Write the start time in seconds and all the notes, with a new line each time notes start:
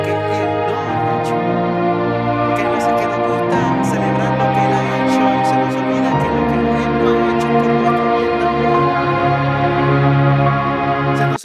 Already playing: G#1 G#2 D#3 A#3 D#4 G#4 A#4 D#5 F5 G#5 A#5
0.00 D#5 G#5
0.19 A#4
0.28 A#4
0.41 D#4 F5
0.57 G#4
0.63 D#3
0.86 A#1 A#2 F4 A#4 G5
1.09 F3
1.17 F3
1.32 D4
1.47 D4
1.54 F4
1.76 D4 F4 A#4
1.99 D5
2.07 A#4
2.21 F5
2.36 D5
2.44 A#5
2.65 F5 G#5
2.88 A#4
2.95 A#4
3.10 D4
3.25 F4
3.31 F3
3.52 C2 C3 C4 D#4 G4 A#5
3.75 G3
3.82 G2
3.97 C4
4.11 C4
4.19 D#4
4.39 D#4 G4 G5
4.62 C5
4.69 G4
4.84 D#5
4.98 C5
5.05 G5
5.25 D#5 G5
5.49 G4
5.55 G4
5.70 C4
5.83 D#4
5.91 G3
6.11 D2 D3 A#3 F4 A#4 A#5
6.34 D4
6.41 D3
6.56 A#3
6.70 A#3
6.77 F4
6.99 F4 A#4
7.21 F4
7.28 A#4
7.43 F5
7.58 F4
7.66 A#5
7.87 F5 D6
8.09 A#4
8.17 A#4
8.31 A#3
8.46 F4
8.53 D4
8.74 C#2 C#3 C#4 G#4 C6
8.95 G#3
9.03 G#2
9.18 C#4
9.33 C#4
9.38 F4
9.60 F4 G#4
9.81 C#5
9.88 G#4
10.03 F5
10.17 C#5
10.25 G#5
10.46 F5 C#6
10.69 G#4
10.77 G#4
10.91 C#4
11.06 F4
11.13 G#3